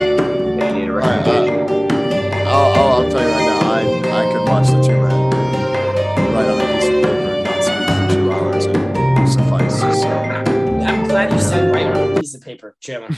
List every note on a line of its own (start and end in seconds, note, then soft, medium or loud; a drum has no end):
0.00 0.34 D2 medium
0.00 0.61 A3 medium
0.00 0.17 D4 medium
0.00 0.62 D4 medium
0.00 0.61 F#4 medium
0.00 0.61 D5 loud
0.18 0.60 F#4 medium
0.18 high bongo medium
0.18 high conga loud
0.39 1.00 D2 medium
0.39 high bongo soft
0.39 high conga soft
0.61 1.03 D4 medium
0.61 muted steel-string acoustic guitar stroke medium
0.61 high bongo medium
0.61 high conga soft
0.61 claves medium
0.83 high bongo soft
0.83 high conga soft
1.03 2.05 G1 loud
1.03 1.25 D3 soft
1.03 1.25 A3 soft
1.03 1.25 D4 medium
1.03 1.25 F#4 medium
1.03 1.24 F#4 soft
1.03 high bongo medium
1.03 low bongo medium
1.03 high conga medium
1.25 1.47 A3 medium
1.25 1.46 D4 medium
1.25 1.46 F#4 medium
1.25 1.67 D5 medium
1.25 high bongo soft
1.25 high conga medium
1.46 1.67 D3 medium
1.46 1.68 G3 medium
1.46 1.68 A#3 medium
1.46 1.67 D4 medium
1.46 1.67 G4 medium
1.46 high bongo medium
1.46 high conga soft
1.46 claves medium
1.68 2.33 G3 soft
1.68 2.33 A#3 medium
1.68 2.32 D4 medium
1.68 2.34 G4 medium
1.68 2.10 G4 medium
1.68 high bongo soft
1.68 high conga soft
1.90 2.31 D5 loud
1.90 high bongo medium
1.90 high conga medium
2.10 2.71 G2 medium
2.10 2.53 D4 medium
2.10 high bongo soft
2.10 high conga soft
2.32 3.15 D5 loud
2.32 muted steel-string acoustic guitar stroke medium
2.32 high bongo medium
2.32 high conga soft
2.32 claves medium
2.54 2.75 G4 medium
2.54 high bongo soft
2.54 high conga soft
2.74 3.76 D#2 medium
2.74 2.96 G3 soft
2.74 2.96 A#3 medium
2.74 3.17 D4 medium
2.74 2.96 D4 medium
2.74 2.94 G4 medium
2.74 high bongo medium
2.74 low bongo medium
2.74 high conga medium
2.74 claves medium
2.96 3.17 G3 medium
2.96 3.17 A#3 medium
2.96 3.17 D4 medium
2.96 3.17 G4 medium
2.96 high conga medium
3.18 3.39 D#3 medium
3.18 3.39 A#3 medium
3.18 3.60 D#4 medium
3.18 3.39 D#4 medium
3.18 3.37 G4 medium
3.18 3.63 D#5 loud
3.18 high bongo medium
3.18 high conga soft
3.39 4.03 A#3 medium
3.39 4.03 D#4 medium
3.39 4.04 G4 medium
3.39 high conga soft
3.39 claves medium
3.61 4.03 G4 medium
3.61 4.04 C5 loud
3.61 high bongo medium
3.61 high conga medium
3.82 4.43 A#1 medium
3.82 high bongo soft
3.82 high conga soft
4.03 4.46 D#4 medium
4.03 4.64 C5 medium
4.03 muted steel-string acoustic guitar stroke medium
4.03 high bongo medium
4.03 high conga soft
4.03 claves medium
4.25 high bongo soft
4.25 high conga soft
4.45 5.47 C2 medium
4.45 4.67 D#3 soft
4.45 4.67 A#3 medium
4.45 4.67 D#4 soft
4.45 4.68 G4 medium
4.45 4.66 G4 medium
4.45 high bongo medium
4.45 low bongo medium
4.45 high conga medium
4.67 4.89 A#3 medium
4.67 4.89 D#4 medium
4.67 4.88 G4 medium
4.67 5.10 C5 medium
4.67 high bongo soft
4.67 high conga medium
4.88 5.09 C3 medium
4.88 5.10 D#3 medium
4.88 5.09 G3 medium
4.88 5.08 C4 medium
4.88 5.08 G4 medium
4.88 high bongo medium
4.88 high conga soft
4.88 claves medium
5.09 5.74 D#3 medium
5.09 5.74 G3 medium
5.09 5.74 C4 medium
5.09 5.52 D#4 medium
5.09 5.73 G4 medium
5.09 high bongo soft
5.09 high conga soft
5.32 5.77 A#4 medium
5.32 high bongo medium
5.32 high conga medium
5.53 6.13 G2 medium
5.53 5.95 C4 medium
5.53 high bongo soft
5.53 high conga soft
5.74 5.96 C5 loud
5.74 muted steel-string acoustic guitar stroke medium
5.74 high bongo medium
5.74 high conga soft
5.74 claves medium
5.96 6.17 D#4 medium
5.96 6.20 D5 medium
5.96 high bongo soft
5.96 high conga soft
6.17 7.18 D2 medium
6.17 6.38 D#3 soft
6.17 6.38 G3 medium
6.17 6.59 C4 medium
6.17 6.38 C4 medium
6.17 6.38 G4 medium
6.17 6.41 C5 medium
6.17 high bongo medium
6.17 low bongo medium
6.17 high conga medium
6.17 claves medium
6.39 6.59 D#3 medium
6.39 6.60 G3 medium
6.39 6.60 C4 medium
6.39 6.60 G4 medium
6.39 6.62 D#5 loud
6.60 6.81 D3 medium
6.60 6.81 A3 medium
6.60 7.02 D4 medium
6.60 6.82 D4 medium
6.60 6.80 F#4 medium
6.60 6.83 D5 loud
6.60 high bongo medium
6.60 high conga soft
6.81 7.45 A3 medium
6.81 7.45 D4 medium
6.81 7.45 F#4 medium
6.81 7.05 C5 loud
6.81 high conga soft
6.81 claves medium
7.03 7.44 F#4 medium
7.03 7.46 D5 loud
7.03 high bongo medium
7.03 high conga loud
7.24 7.84 F#2 medium
7.24 high bongo soft
7.24 high conga soft
7.45 7.87 D4 medium
7.45 7.70 D5 loud
7.45 muted steel-string acoustic guitar stroke medium
7.45 high bongo medium
7.45 high conga soft
7.45 claves medium
7.67 8.11 F#5 loud
7.67 high bongo loud
7.67 high conga soft
7.88 8.89 G2 medium
7.88 8.09 D3 soft
7.88 8.09 A3 soft
7.88 8.09 D4 soft
7.88 8.09 F#4 medium
7.88 8.08 F#4 medium
7.88 low bongo loud
7.88 high conga medium
8.09 8.31 A3 medium
8.09 8.31 D4 medium
8.09 8.30 F#4 medium
8.09 8.31 D5 medium
8.09 low bongo loud
8.09 high conga medium
8.30 8.51 D3 medium
8.30 8.52 F3 medium
8.30 8.52 A#3 medium
8.30 8.52 D4 medium
8.30 8.52 G4 medium
8.30 high bongo medium
8.30 high conga soft
8.30 claves medium
8.53 9.16 F3 medium
8.53 9.16 A#3 medium
8.53 9.16 D4 medium
8.53 9.16 G4 medium
8.53 8.94 D5 medium
8.53 high bongo soft
8.53 high conga soft
8.74 high bongo medium
8.74 high conga loud
8.94 9.55 C2 medium
8.94 9.37 A#4 medium
8.94 high bongo soft
8.94 high conga soft
9.16 muted steel-string acoustic guitar stroke medium
9.16 high bongo medium
9.16 high conga soft
9.16 low conga medium
9.16 claves medium
9.38 9.80 D#5 medium
9.38 high bongo soft
9.38 high conga soft
9.38 low conga medium
9.58 10.60 A1 medium
9.58 9.80 D#3 soft
9.58 9.80 A#3 medium
9.58 9.80 C4 medium
9.58 9.79 G4 soft
9.58 high bongo medium
9.58 low bongo medium
9.58 high conga loud
9.58 claves medium
9.81 10.01 D#3 medium
9.81 10.02 A#3 medium
9.81 10.02 C4 medium
9.81 10.01 G4 medium
9.81 10.02 G4 medium
9.81 high conga medium
10.02 10.23 D#3 medium
10.02 10.23 G3 medium
10.02 10.22 C4 medium
10.02 10.44 D#4 medium
10.02 high bongo medium
10.02 high conga soft
10.24 10.88 G3 medium
10.24 10.87 C4 medium
10.24 high conga soft
10.24 claves medium
10.46 10.87 G4 medium
10.46 high bongo medium
10.46 high conga loud
10.67 11.27 D2 medium
10.67 high bongo soft
10.67 high conga soft
10.88 11.09 A4 medium
10.88 muted steel-string acoustic guitar stroke medium
10.88 high bongo medium
10.88 high conga soft
10.88 claves medium
11.09 11.51 D4 medium
11.09 high bongo soft
11.09 high conga soft
11.31 12.21 G1 loud
11.31 11.52 D3 medium
11.31 11.52 A3 medium
11.31 11.53 C4 soft
11.31 11.52 F#4 soft
11.31 high bongo medium
11.31 low bongo medium
11.31 high conga loud
11.52 11.74 A3 medium
11.52 11.74 C4 medium
11.52 11.94 F4 medium
11.52 11.73 F#4 medium
11.52 high conga medium
11.74 11.95 D3 medium
11.74 11.95 F3 medium
11.74 11.95 A#3 medium
11.74 11.95 D4 medium
11.74 11.94 G4 medium
11.74 high bongo medium
11.74 high conga soft
11.74 claves medium
11.95 12.21 F3 medium
11.95 12.21 A#3 medium
11.95 12.21 D4 medium
11.95 12.21 G4 medium
11.95 12.21 D5 medium
11.95 high bongo soft
11.95 high conga soft
12.16 high bongo medium
12.16 high conga medium